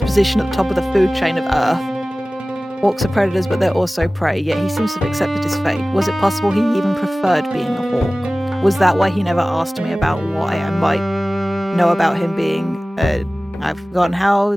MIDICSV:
0, 0, Header, 1, 6, 480
1, 0, Start_track
1, 0, Tempo, 1001669
1, 9, Time_signature, 10, 3, 24, 8
1, 6831, End_track
2, 0, Start_track
2, 0, Title_t, "Oud"
2, 0, Program_c, 0, 24
2, 6, Note_on_c, 0, 60, 63
2, 37, Note_off_c, 0, 60, 0
2, 42, Note_on_c, 0, 60, 43
2, 70, Note_off_c, 0, 60, 0
2, 76, Note_on_c, 0, 60, 51
2, 110, Note_off_c, 0, 60, 0
2, 116, Note_on_c, 0, 60, 41
2, 146, Note_off_c, 0, 60, 0
2, 152, Note_on_c, 0, 60, 49
2, 182, Note_off_c, 0, 60, 0
2, 188, Note_on_c, 0, 60, 47
2, 220, Note_off_c, 0, 60, 0
2, 226, Note_on_c, 0, 60, 44
2, 256, Note_off_c, 0, 60, 0
2, 262, Note_on_c, 0, 60, 36
2, 294, Note_off_c, 0, 60, 0
2, 302, Note_on_c, 0, 60, 38
2, 328, Note_off_c, 0, 60, 0
2, 333, Note_on_c, 0, 60, 34
2, 365, Note_off_c, 0, 60, 0
2, 371, Note_on_c, 0, 60, 47
2, 403, Note_off_c, 0, 60, 0
2, 408, Note_on_c, 0, 60, 40
2, 436, Note_off_c, 0, 60, 0
2, 442, Note_on_c, 0, 60, 46
2, 474, Note_off_c, 0, 60, 0
2, 482, Note_on_c, 0, 60, 33
2, 512, Note_off_c, 0, 60, 0
2, 518, Note_on_c, 0, 60, 41
2, 543, Note_off_c, 0, 60, 0
2, 549, Note_on_c, 0, 60, 39
2, 575, Note_off_c, 0, 60, 0
2, 581, Note_on_c, 0, 60, 45
2, 614, Note_off_c, 0, 60, 0
2, 620, Note_on_c, 0, 60, 40
2, 643, Note_off_c, 0, 60, 0
2, 649, Note_on_c, 0, 60, 43
2, 685, Note_off_c, 0, 60, 0
2, 690, Note_on_c, 0, 60, 37
2, 720, Note_off_c, 0, 60, 0
2, 726, Note_on_c, 0, 60, 48
2, 757, Note_off_c, 0, 60, 0
2, 762, Note_on_c, 0, 60, 42
2, 788, Note_off_c, 0, 60, 0
2, 793, Note_on_c, 0, 60, 50
2, 829, Note_off_c, 0, 60, 0
2, 837, Note_on_c, 0, 60, 38
2, 860, Note_off_c, 0, 60, 0
2, 865, Note_on_c, 0, 60, 40
2, 896, Note_off_c, 0, 60, 0
2, 901, Note_on_c, 0, 60, 36
2, 928, Note_off_c, 0, 60, 0
2, 933, Note_on_c, 0, 60, 38
2, 965, Note_off_c, 0, 60, 0
2, 970, Note_on_c, 0, 60, 36
2, 1006, Note_off_c, 0, 60, 0
2, 1012, Note_on_c, 0, 60, 41
2, 1041, Note_off_c, 0, 60, 0
2, 1047, Note_on_c, 0, 60, 35
2, 1074, Note_off_c, 0, 60, 0
2, 1080, Note_on_c, 0, 60, 44
2, 1106, Note_off_c, 0, 60, 0
2, 1112, Note_on_c, 0, 60, 39
2, 1143, Note_off_c, 0, 60, 0
2, 1149, Note_on_c, 0, 60, 49
2, 1186, Note_off_c, 0, 60, 0
2, 1192, Note_on_c, 0, 60, 41
2, 1219, Note_off_c, 0, 60, 0
2, 1225, Note_on_c, 0, 60, 41
2, 1251, Note_off_c, 0, 60, 0
2, 1257, Note_on_c, 0, 60, 36
2, 1289, Note_off_c, 0, 60, 0
2, 1295, Note_on_c, 0, 60, 38
2, 1323, Note_off_c, 0, 60, 0
2, 1328, Note_on_c, 0, 60, 36
2, 1356, Note_off_c, 0, 60, 0
2, 1362, Note_on_c, 0, 60, 40
2, 1392, Note_off_c, 0, 60, 0
2, 1398, Note_on_c, 0, 60, 37
2, 1431, Note_off_c, 0, 60, 0
2, 1437, Note_on_c, 0, 60, 43
2, 1471, Note_off_c, 0, 60, 0
2, 1477, Note_on_c, 0, 60, 41
2, 1504, Note_off_c, 0, 60, 0
2, 1509, Note_on_c, 0, 60, 45
2, 1546, Note_off_c, 0, 60, 0
2, 1553, Note_on_c, 0, 60, 44
2, 1579, Note_off_c, 0, 60, 0
2, 1585, Note_on_c, 0, 60, 47
2, 1613, Note_off_c, 0, 60, 0
2, 1619, Note_on_c, 0, 60, 46
2, 1651, Note_off_c, 0, 60, 0
2, 1657, Note_on_c, 0, 60, 49
2, 1689, Note_off_c, 0, 60, 0
2, 1694, Note_on_c, 0, 60, 42
2, 1729, Note_off_c, 0, 60, 0
2, 1734, Note_on_c, 0, 60, 50
2, 1767, Note_off_c, 0, 60, 0
2, 1772, Note_on_c, 0, 60, 44
2, 1803, Note_off_c, 0, 60, 0
2, 2166, Note_on_c, 0, 62, 72
2, 2281, Note_off_c, 0, 62, 0
2, 2283, Note_on_c, 0, 63, 76
2, 2401, Note_off_c, 0, 63, 0
2, 2403, Note_on_c, 0, 62, 77
2, 2760, Note_off_c, 0, 62, 0
2, 2762, Note_on_c, 0, 60, 68
2, 2881, Note_off_c, 0, 60, 0
2, 2883, Note_on_c, 0, 63, 77
2, 3117, Note_off_c, 0, 63, 0
2, 3119, Note_on_c, 0, 62, 78
2, 3480, Note_off_c, 0, 62, 0
2, 3481, Note_on_c, 0, 60, 76
2, 3598, Note_on_c, 0, 59, 70
2, 3605, Note_off_c, 0, 60, 0
2, 3629, Note_off_c, 0, 59, 0
2, 3635, Note_on_c, 0, 59, 46
2, 3669, Note_off_c, 0, 59, 0
2, 3675, Note_on_c, 0, 59, 46
2, 3705, Note_off_c, 0, 59, 0
2, 3711, Note_on_c, 0, 59, 43
2, 3746, Note_off_c, 0, 59, 0
2, 3751, Note_on_c, 0, 59, 53
2, 3777, Note_off_c, 0, 59, 0
2, 3783, Note_on_c, 0, 59, 46
2, 3811, Note_off_c, 0, 59, 0
2, 3817, Note_on_c, 0, 59, 48
2, 3845, Note_off_c, 0, 59, 0
2, 3850, Note_on_c, 0, 59, 49
2, 3882, Note_off_c, 0, 59, 0
2, 3887, Note_on_c, 0, 59, 57
2, 3926, Note_off_c, 0, 59, 0
2, 3952, Note_on_c, 0, 60, 78
2, 4191, Note_off_c, 0, 60, 0
2, 4193, Note_on_c, 0, 62, 64
2, 4440, Note_off_c, 0, 62, 0
2, 4442, Note_on_c, 0, 60, 59
2, 4680, Note_on_c, 0, 56, 64
2, 4690, Note_off_c, 0, 60, 0
2, 4803, Note_off_c, 0, 56, 0
2, 4805, Note_on_c, 0, 55, 55
2, 4835, Note_off_c, 0, 55, 0
2, 4837, Note_on_c, 0, 56, 48
2, 4870, Note_off_c, 0, 56, 0
2, 4872, Note_on_c, 0, 55, 62
2, 6708, Note_off_c, 0, 55, 0
2, 6831, End_track
3, 0, Start_track
3, 0, Title_t, "Tenor saxophone"
3, 0, Program_c, 1, 66
3, 14, Note_on_c, 1, 60, 84
3, 1926, Note_off_c, 1, 60, 0
3, 2166, Note_on_c, 1, 62, 81
3, 2288, Note_on_c, 1, 63, 87
3, 2295, Note_off_c, 1, 62, 0
3, 2398, Note_off_c, 1, 63, 0
3, 2401, Note_on_c, 1, 62, 102
3, 2765, Note_on_c, 1, 60, 82
3, 2772, Note_off_c, 1, 62, 0
3, 2875, Note_off_c, 1, 60, 0
3, 2878, Note_on_c, 1, 63, 95
3, 3125, Note_on_c, 1, 62, 92
3, 3132, Note_off_c, 1, 63, 0
3, 3488, Note_on_c, 1, 60, 79
3, 3496, Note_off_c, 1, 62, 0
3, 3611, Note_on_c, 1, 59, 82
3, 3618, Note_off_c, 1, 60, 0
3, 3965, Note_on_c, 1, 60, 80
3, 3972, Note_off_c, 1, 59, 0
3, 4204, Note_on_c, 1, 62, 76
3, 4211, Note_off_c, 1, 60, 0
3, 4398, Note_off_c, 1, 62, 0
3, 4400, Note_on_c, 1, 62, 52
3, 4450, Note_on_c, 1, 60, 72
3, 4457, Note_off_c, 1, 62, 0
3, 4686, Note_on_c, 1, 56, 68
3, 4694, Note_off_c, 1, 60, 0
3, 4759, Note_off_c, 1, 56, 0
3, 4759, Note_on_c, 1, 56, 50
3, 4808, Note_on_c, 1, 55, 87
3, 4815, Note_off_c, 1, 56, 0
3, 6729, Note_off_c, 1, 55, 0
3, 6831, End_track
4, 0, Start_track
4, 0, Title_t, "Upright bass"
4, 0, Program_c, 2, 32
4, 8, Note_on_c, 2, 36, 75
4, 561, Note_off_c, 2, 36, 0
4, 725, Note_on_c, 2, 48, 74
4, 910, Note_off_c, 2, 48, 0
4, 1450, Note_on_c, 2, 43, 82
4, 1817, Note_off_c, 2, 43, 0
4, 1925, Note_on_c, 2, 43, 84
4, 2294, Note_off_c, 2, 43, 0
4, 2404, Note_on_c, 2, 43, 77
4, 3143, Note_off_c, 2, 43, 0
4, 3836, Note_on_c, 2, 43, 83
4, 4579, Note_off_c, 2, 43, 0
4, 4801, Note_on_c, 2, 43, 70
4, 5543, Note_off_c, 2, 43, 0
4, 6246, Note_on_c, 2, 38, 82
4, 6831, Note_off_c, 2, 38, 0
4, 6831, End_track
5, 0, Start_track
5, 0, Title_t, "Darbuka"
5, 9, Note_on_c, 9, 64, 82
5, 57, Note_off_c, 9, 64, 0
5, 128, Note_on_c, 9, 62, 22
5, 176, Note_off_c, 9, 62, 0
5, 246, Note_on_c, 9, 63, 66
5, 294, Note_off_c, 9, 63, 0
5, 488, Note_on_c, 9, 62, 23
5, 536, Note_off_c, 9, 62, 0
5, 729, Note_on_c, 9, 62, 26
5, 777, Note_off_c, 9, 62, 0
5, 1447, Note_on_c, 9, 64, 74
5, 1495, Note_off_c, 9, 64, 0
5, 1688, Note_on_c, 9, 63, 66
5, 1736, Note_off_c, 9, 63, 0
5, 1927, Note_on_c, 9, 63, 49
5, 1975, Note_off_c, 9, 63, 0
5, 2046, Note_on_c, 9, 62, 55
5, 2094, Note_off_c, 9, 62, 0
5, 2165, Note_on_c, 9, 63, 62
5, 2213, Note_off_c, 9, 63, 0
5, 2287, Note_on_c, 9, 62, 87
5, 2335, Note_off_c, 9, 62, 0
5, 2408, Note_on_c, 9, 64, 78
5, 2456, Note_off_c, 9, 64, 0
5, 2528, Note_on_c, 9, 62, 20
5, 2576, Note_off_c, 9, 62, 0
5, 2649, Note_on_c, 9, 63, 71
5, 2697, Note_off_c, 9, 63, 0
5, 2890, Note_on_c, 9, 62, 21
5, 2938, Note_off_c, 9, 62, 0
5, 3128, Note_on_c, 9, 62, 21
5, 3176, Note_off_c, 9, 62, 0
5, 3367, Note_on_c, 9, 62, 22
5, 3415, Note_off_c, 9, 62, 0
5, 3846, Note_on_c, 9, 64, 72
5, 3894, Note_off_c, 9, 64, 0
5, 4083, Note_on_c, 9, 63, 64
5, 4131, Note_off_c, 9, 63, 0
5, 4321, Note_on_c, 9, 63, 74
5, 4369, Note_off_c, 9, 63, 0
5, 4804, Note_on_c, 9, 64, 88
5, 4852, Note_off_c, 9, 64, 0
5, 4926, Note_on_c, 9, 62, 20
5, 4974, Note_off_c, 9, 62, 0
5, 5046, Note_on_c, 9, 63, 66
5, 5094, Note_off_c, 9, 63, 0
5, 5285, Note_on_c, 9, 62, 23
5, 5333, Note_off_c, 9, 62, 0
5, 5768, Note_on_c, 9, 62, 22
5, 5815, Note_off_c, 9, 62, 0
5, 6246, Note_on_c, 9, 64, 77
5, 6293, Note_off_c, 9, 64, 0
5, 6729, Note_on_c, 9, 63, 70
5, 6777, Note_off_c, 9, 63, 0
5, 6831, End_track
6, 0, Start_track
6, 0, Title_t, "Frame drum"
6, 10, Note_on_c, 9, 64, 75
6, 58, Note_off_c, 9, 64, 0
6, 249, Note_on_c, 9, 64, 59
6, 297, Note_off_c, 9, 64, 0
6, 1443, Note_on_c, 9, 64, 83
6, 1491, Note_off_c, 9, 64, 0
6, 1681, Note_on_c, 9, 64, 70
6, 1729, Note_off_c, 9, 64, 0
6, 1921, Note_on_c, 9, 64, 60
6, 1969, Note_off_c, 9, 64, 0
6, 2401, Note_on_c, 9, 64, 79
6, 2449, Note_off_c, 9, 64, 0
6, 2642, Note_on_c, 9, 64, 57
6, 2690, Note_off_c, 9, 64, 0
6, 3839, Note_on_c, 9, 64, 81
6, 3887, Note_off_c, 9, 64, 0
6, 4321, Note_on_c, 9, 64, 64
6, 4369, Note_off_c, 9, 64, 0
6, 4801, Note_on_c, 9, 64, 75
6, 4849, Note_off_c, 9, 64, 0
6, 6240, Note_on_c, 9, 64, 85
6, 6288, Note_off_c, 9, 64, 0
6, 6487, Note_on_c, 9, 64, 55
6, 6535, Note_off_c, 9, 64, 0
6, 6724, Note_on_c, 9, 64, 56
6, 6772, Note_off_c, 9, 64, 0
6, 6831, End_track
0, 0, End_of_file